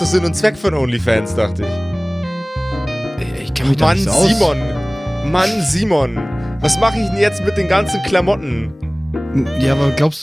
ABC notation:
X:1
M:4/4
L:1/16
Q:"Swing 16ths" 1/4=96
K:Eb
V:1 name="Soprano saxophone"
g2 z8 e2 d2 c2- | c2 e2 z6 f2 e2 d2- | d2 f2 z6 g2 f2 e2- | e2 g2 z8 e4 |]
V:2 name="Grand piano"
[F,A,EG]4- [F,A,EG] z2 [F,A,EB]2 z [F,A,EG]4- [F,A,EG] z | z [D,B,CE] z [D,B,CF]4- [D,B,CF] z2 [B,CDE]2 z [D,B,CD] [D,A,CG]2- | [D,A,CG]4 z3 [D,A,CF]2 z [D,A,CG]4- [D,A,CG] z | z [E,B,CG] z [E,B,CG]4- [E,B,CG] z2 [E,B,CF]2 z [E,B,CG]2 z |]
V:3 name="Slap bass" clef=bass
F,,2 D, z E,, z F,, z F,,2 F,,2 F,,2 F, z | C,,2 B,, z B,,, z C,, z C,,2 C,,2 C,,2 B,,, z | B,,,2 G,, z A,,, z B,,, z B,,,2 B,,,2 B,,, A,, G,, F,, | E,,2 C, z C,, z E,, z E,,2 E,,2 E,,2 _F,, z |]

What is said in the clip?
doch Sinn und Zweck von OnlyFans, dachte ich. Ich kenne mich da Mann, nicht so aus. Simon. Mann, Simon. Was mache ich denn jetzt mit den ganzen Klamotten? Ja, aber glaubst